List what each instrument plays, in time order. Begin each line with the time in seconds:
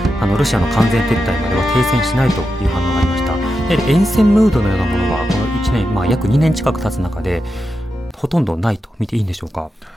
0.04 sub bass G1, steel-string acoustic guitar G3 D4 G4 A#4, upright piano G3, cello G3, french horn section D4, analog synth pad D5 G5 A#5 D6, kick, floor tom
0.43 upright piano G3, cello A#3
0.61 floor tom
0.78 steel-string acoustic guitar G3 D4 G4 A#4, upright piano G3, snare
1.16 sub bass A1, upright piano G3, floor tom
1.53 steel-string acoustic guitar G3 D4 G4 A#4, upright piano G3, cello D4, floor tom
1.92 upright piano G3
2.27 steel-string acoustic guitar G3 D4 G4 A#4, upright piano G3, snare
2.65 sub bass A1, upright piano G3, cello C4, kick
2.97 french horn section E4
3.02 sub bass A#1, steel-string acoustic guitar C4 F4, upright piano C4, french horn section F4, analog synth pad C5 F5 C6, kick, floor tom
3.41 cello A3, upright piano F4
3.59 sub bass A1, floor tom
3.78 upright piano F3, steel-string acoustic guitar C4 F4, snare
4.15 upright piano F4, floor tom
4.52 sub bass A#1, steel-string acoustic guitar A#3 C4 F4 A#4, upright piano A#3, cello A#3, kick, floor tom
4.91 upright piano F4
5.09 floor tom
5.29 steel-string acoustic guitar A#3 C4 F4 A#4, upright piano A#3, cello C4, snare
5.65 sub bass A1, steel-string acoustic guitar C4 F4 A#4, upright piano F4, kick
6.04 sub bass A#1, upright piano F3 A#3 C4, steel-string acoustic guitar A#3 C4 F4 A#4
6.41 steel-string acoustic guitar A#3 C4 F4 A#4
6.61 sub bass A#1
6.80 sub bass A#1
7.16 steel-string acoustic guitar C4 F4 A#4
7.53 sub bass A#1, steel-string acoustic guitar A#3 C4 F4 A#4
7.91 steel-string acoustic guitar C4 F4 A#4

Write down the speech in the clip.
あの、ロシアの完全撤退までは停戦しないという反応がありました。やはり沿線ムードのようなものは、この1年、まあ約2年近く経つ中で、ほとんどないと見ていいんでしょうか？